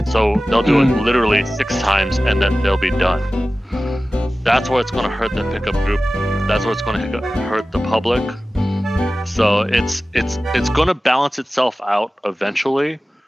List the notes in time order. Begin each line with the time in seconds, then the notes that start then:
Already playing: C2
0.06 F3 C4 E4 A4
0.36 B4
0.47 G1 D3 F3 B3 D4 G4
0.72 B3 D4 G4
0.86 G1 D3 F3 B3 D4 G4
0.91 D5
1.28 A1 D3 F3 B3 D4 G4
1.32 E5
1.57 D5
1.69 B1 D3 F3 B3 D4 G4
1.98 C5
2.10 C2 C3 G3 B3 E4 G4
2.34 B3 E4 G4
2.50 C3 G3 B3 E4 G4
2.89 G1 C3 G3 B3 E4 G4
3.32 C3 G3 B3 E4 G4
3.72 C2 C3 F3 C4 D4 G4
4.12 B1 C3 F3 C4 D4 G4
4.52 A1 C3 F3 C4 D4 G4 D5
4.80 B4
4.92 G1 C3 F3 C4 D4 G4 A4
5.21 C5
5.32 E1 E3 G3 D4 E4 B4
5.37 B4
5.61 C5
5.72 F1 E3 G3 D4 E4 B4
5.77 D5
6.00 D5
6.14 G1 E3 G3 D4 E4 B4
6.54 B1 E3 G3 D4 E4 B4
6.94 D2 D3 A3 C4 F#4 A4
7.21 F#4 C5 D5 F#5
7.34 E2 D3 A3 C4 F#4 A4 E5
7.38 E4
7.74 F#2 D3 A3 C4 F#4 A4
8.14 A2 D3 A3 C4 F#4 A4
8.55 G2 G3 B3 D4 A4
8.83 A4 D5 A5
8.95 F2 G3 B3 D4 A4 D5 G5
8.99 G4 B4
9.35 G2 G3 B3 D4 A4
9.77 E2 G3 B3 D4 A4
10.17 D2 G3 B3 D4 A4
10.44 B4 D5 G5 B5
10.56 C2 G3 B3 D4 A4 D5 A5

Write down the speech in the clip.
So they'll do Mm. it literally six times and then they'll be done. That's where it's going to hurt the pickup group. That's where it's going to hurt the public. So it's it's it's going to balance itself out eventually,